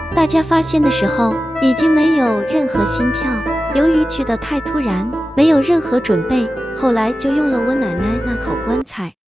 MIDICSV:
0, 0, Header, 1, 5, 480
1, 0, Start_track
1, 0, Key_signature, 0, "minor"
1, 0, Tempo, 476569
1, 120, Time_signature, 11, 3, 24, 8
1, 8878, End_track
2, 0, Start_track
2, 0, Title_t, "Clarinet"
2, 0, Program_c, 0, 71
2, 0, Note_on_c, 0, 74, 77
2, 125, Note_off_c, 0, 74, 0
2, 844, Note_on_c, 0, 72, 98
2, 1288, Note_off_c, 0, 72, 0
2, 1563, Note_on_c, 0, 76, 91
2, 1812, Note_on_c, 0, 74, 94
2, 1827, Note_off_c, 0, 76, 0
2, 2284, Note_on_c, 0, 72, 89
2, 2299, Note_off_c, 0, 74, 0
2, 2778, Note_on_c, 0, 71, 87
2, 2793, Note_off_c, 0, 72, 0
2, 3021, Note_on_c, 0, 74, 89
2, 3036, Note_off_c, 0, 71, 0
2, 3506, Note_on_c, 0, 76, 91
2, 3521, Note_off_c, 0, 74, 0
2, 3747, Note_on_c, 0, 72, 81
2, 3762, Note_off_c, 0, 76, 0
2, 3977, Note_on_c, 0, 71, 71
2, 3992, Note_off_c, 0, 72, 0
2, 4208, Note_off_c, 0, 71, 0
2, 4221, Note_on_c, 0, 69, 71
2, 5130, Note_off_c, 0, 69, 0
2, 5423, Note_on_c, 0, 69, 81
2, 5660, Note_on_c, 0, 67, 72
2, 5675, Note_off_c, 0, 69, 0
2, 5895, Note_on_c, 0, 69, 73
2, 5910, Note_off_c, 0, 67, 0
2, 6141, Note_on_c, 0, 71, 82
2, 6156, Note_off_c, 0, 69, 0
2, 6372, Note_on_c, 0, 72, 81
2, 6388, Note_off_c, 0, 71, 0
2, 6592, Note_off_c, 0, 72, 0
2, 6598, Note_on_c, 0, 71, 71
2, 6845, Note_on_c, 0, 69, 76
2, 6860, Note_off_c, 0, 71, 0
2, 7328, Note_on_c, 0, 71, 78
2, 7343, Note_off_c, 0, 69, 0
2, 7564, Note_on_c, 0, 72, 89
2, 7579, Note_off_c, 0, 71, 0
2, 8037, Note_off_c, 0, 72, 0
2, 8043, Note_on_c, 0, 69, 78
2, 8271, Note_on_c, 0, 71, 78
2, 8286, Note_off_c, 0, 69, 0
2, 8512, Note_on_c, 0, 69, 76
2, 8528, Note_off_c, 0, 71, 0
2, 8758, Note_off_c, 0, 69, 0
2, 8767, Note_on_c, 0, 67, 77
2, 8878, Note_off_c, 0, 67, 0
2, 8878, End_track
3, 0, Start_track
3, 0, Title_t, "Nylon-string guitar"
3, 0, Program_c, 1, 24
3, 120, Note_on_c, 1, 67, 78
3, 373, Note_off_c, 1, 67, 0
3, 592, Note_on_c, 1, 64, 68
3, 721, Note_off_c, 1, 64, 0
3, 833, Note_on_c, 1, 64, 74
3, 961, Note_off_c, 1, 64, 0
3, 1074, Note_on_c, 1, 62, 70
3, 1202, Note_off_c, 1, 62, 0
3, 1319, Note_on_c, 1, 64, 73
3, 1572, Note_off_c, 1, 64, 0
3, 1794, Note_on_c, 1, 64, 70
3, 1922, Note_off_c, 1, 64, 0
3, 2044, Note_on_c, 1, 62, 73
3, 2169, Note_off_c, 1, 62, 0
3, 2277, Note_on_c, 1, 60, 77
3, 2404, Note_off_c, 1, 60, 0
3, 2518, Note_on_c, 1, 62, 64
3, 2645, Note_off_c, 1, 62, 0
3, 2764, Note_on_c, 1, 64, 76
3, 3015, Note_off_c, 1, 64, 0
3, 3237, Note_on_c, 1, 62, 69
3, 3364, Note_off_c, 1, 62, 0
3, 3483, Note_on_c, 1, 64, 75
3, 3608, Note_off_c, 1, 64, 0
3, 3722, Note_on_c, 1, 62, 66
3, 3847, Note_off_c, 1, 62, 0
3, 3971, Note_on_c, 1, 64, 70
3, 4221, Note_off_c, 1, 64, 0
3, 4454, Note_on_c, 1, 64, 66
3, 4576, Note_off_c, 1, 64, 0
3, 4688, Note_on_c, 1, 64, 68
3, 4812, Note_off_c, 1, 64, 0
3, 4934, Note_on_c, 1, 62, 76
3, 5057, Note_off_c, 1, 62, 0
3, 5165, Note_on_c, 1, 64, 65
3, 5290, Note_off_c, 1, 64, 0
3, 5410, Note_on_c, 1, 60, 64
3, 5660, Note_off_c, 1, 60, 0
3, 5887, Note_on_c, 1, 64, 59
3, 6012, Note_off_c, 1, 64, 0
3, 6136, Note_on_c, 1, 69, 64
3, 6258, Note_off_c, 1, 69, 0
3, 6381, Note_on_c, 1, 67, 58
3, 6502, Note_off_c, 1, 67, 0
3, 6614, Note_on_c, 1, 67, 62
3, 6864, Note_off_c, 1, 67, 0
3, 7100, Note_on_c, 1, 60, 61
3, 7222, Note_off_c, 1, 60, 0
3, 7336, Note_on_c, 1, 62, 62
3, 7459, Note_off_c, 1, 62, 0
3, 7573, Note_on_c, 1, 64, 68
3, 7696, Note_off_c, 1, 64, 0
3, 7816, Note_on_c, 1, 60, 62
3, 7939, Note_off_c, 1, 60, 0
3, 8053, Note_on_c, 1, 60, 73
3, 8304, Note_off_c, 1, 60, 0
3, 8529, Note_on_c, 1, 64, 65
3, 8654, Note_off_c, 1, 64, 0
3, 8761, Note_on_c, 1, 69, 65
3, 8878, Note_off_c, 1, 69, 0
3, 8878, End_track
4, 0, Start_track
4, 0, Title_t, "String section"
4, 0, Program_c, 2, 48
4, 5400, Note_on_c, 2, 60, 70
4, 5404, Note_on_c, 2, 55, 57
4, 5406, Note_on_c, 2, 57, 60
4, 8878, Note_off_c, 2, 55, 0
4, 8878, Note_off_c, 2, 57, 0
4, 8878, Note_off_c, 2, 60, 0
4, 8878, End_track
5, 0, Start_track
5, 0, Title_t, "Upright bass"
5, 0, Program_c, 3, 32
5, 113, Note_on_c, 3, 36, 79
5, 2715, Note_off_c, 3, 36, 0
5, 2757, Note_on_c, 3, 33, 75
5, 5359, Note_off_c, 3, 33, 0
5, 5407, Note_on_c, 3, 33, 62
5, 8006, Note_off_c, 3, 33, 0
5, 8033, Note_on_c, 3, 33, 72
5, 8878, Note_off_c, 3, 33, 0
5, 8878, End_track
0, 0, End_of_file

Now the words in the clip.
大家发现的时候，已经没有任何心跳。由于去的太突然，没有任何准备，后来就用了我奶奶那口棺材。